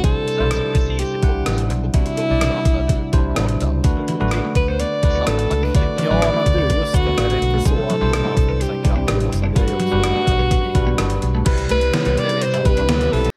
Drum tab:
CC |----------------|----------------|----------------|----------------|
HH |x-x-x-x-x-x-xxx-|xxx-x-x-x-x-xxx-|x-x-x-x-x-x-xxx-|x-x-x-x-x-x-xxx-|
SD |----r-------r---|----r-------r---|----r-------r---|----r-------r---|
BD |o-----o---o-----|o-----o-o-o-----|o-----o---o-----|o-----o-o-o-----|

CC |----------------|----------------|x---------------|
HH |x-x-x-x-x-x-xxx-|xxx-x-x-x-x-xxx-|xxxxxxxxxxxxxxox|
SD |----r-------r---|----r-------r---|----o-------o---|
BD |o-----o---o-----|o-----o-o-o-----|o---------o-----|